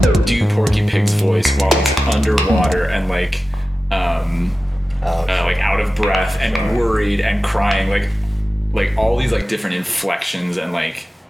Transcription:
Already playing: analog synth bass G#1
0.03 kick, closed hi-hat, mid tom
0.15 kick, closed hi-hat
0.41 analog synth bass G#2
0.67 kick, closed hi-hat
0.93 analog synth bass G#2
1.08 closed hi-hat
1.19 closed hi-hat
1.45 analog synth bass C#2, finger snap
1.60 closed hi-hat
1.71 snare, closed hi-hat
1.86 finger snap
1.97 analog synth bass C#2, finger snap
2.12 closed hi-hat
2.23 closed hi-hat
2.38 finger snap
2.49 analog synth bass C#2, mid tom
2.64 analog synth bass C#2, closed hi-hat
2.72 analog synth bass F#1, closed hi-hat
2.80 closed hi-hat
3.54 finger snap
6.03 finger snap
6.15 finger snap
6.55 finger snap
6.93 analog synth bass G#1
7.71 finger snap
9.02 analog synth bass G#1

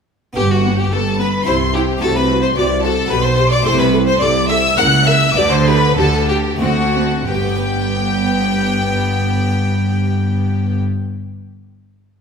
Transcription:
0.33 harpsichord B3 D4 G4, viola section B3, violin G4, violin section G4 G5
0.37 double bass section G1, harpsichord G2, cello section G2
0.50 violin section F#4 F#5, violin F#4
0.65 viola section B3
0.78 violin section G4 G5, violin G4
0.92 double bass section G1, cello section G2, harpsichord G2, viola section B3, violin section A4 A5, violin A4
1.19 viola section B3, violin section B4 B5, violin B4
1.43 harpsichord C4 E4 G4, violin C5, violin section C5
1.47 double bass section C2, harpsichord C3, cello section C3, viola section E4, violin section C6
1.74 viola section E4, violin section G4 G5, violin G4
1.98 harpsichord A3 D4 F#4, violin section A4 A5, violin A4
2.02 double bass section C2, cello section C3, harpsichord C3, viola section F#4
2.15 violin section B4 B5, violin B4
2.30 viola section F#4
2.42 violin section C5 C6, violin C5
2.56 double bass section C2, harpsichord C3, cello section C3, viola section F#4, violin section D5 D6, violin D5
2.83 viola section F#4, violin section A4 A5, violin A4
3.06 harpsichord B3 D4 G4, violin section B4
3.10 double bass section B1, cello section B2, harpsichord B2, viola section G4, violin B4, violin section B5
3.23 violin section C5 C6, violin C5
3.39 viola section G4
3.51 violin D5, violin section D5 D6
3.61 harpsichord A3 C4 E4, violin C5
3.65 double bass section C2, harpsichord C3, cello section C3, viola section A4, violin section C5 C6
3.79 violin B4, violin section B4 B5
3.93 viola section A4
4.07 violin C5, violin section C5 C6
4.20 double bass section C2, harpsichord C3, cello section C3, viola section A4, violin D5, violin section D5 D6
4.49 viola section A4, violin E5, violin section E5 E6
4.76 double bass section C#2, harpsichord C#3 A#3 E4, cello section C#3, viola section A#4, violin section F#5 F#6, violin F#5
5.07 viola section A#4, violin E5, violin section E5 E6
5.33 double bass section D2, harpsichord D3 B3 D4, viola section G4, violin section D5 D6, violin D5
5.38 cello section D3
5.51 violin section C5 C6, violin C5
5.66 viola section G4, violin section B4 B5, violin B4
5.96 double bass section D2, harpsichord D3, cello section D3, viola section G4, violin section A4 A5, violin A4
6.28 violin section G4 G5, violin G4, viola section G4
6.56 harpsichord A3 C4 D4
6.60 double bass section D2, harpsichord D3, cello section D3, viola section C4, violin section F#4 F#5, violin F#4
6.94 viola section C4
7.27 double bass section G1, harpsichord G2, cello section G2, viola section B3, violin section G4 G5, violin G5
7.35 harpsichord G3
7.42 harpsichord B3
7.49 harpsichord D4
7.56 harpsichord B4

